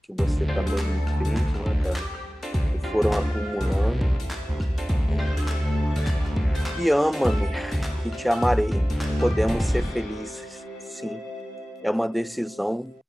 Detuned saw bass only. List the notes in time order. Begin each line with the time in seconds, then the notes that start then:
0.19 D2
0.37 D2
0.66 D2
1.25 D2
1.66 D2
2.54 D2
3.02 D2
3.60 C2
4.49 D2
4.89 D2
5.08 D2
5.37 D2
5.96 D2
6.36 D2
7.25 D2
7.72 D2
8.90 D2
9.60 D1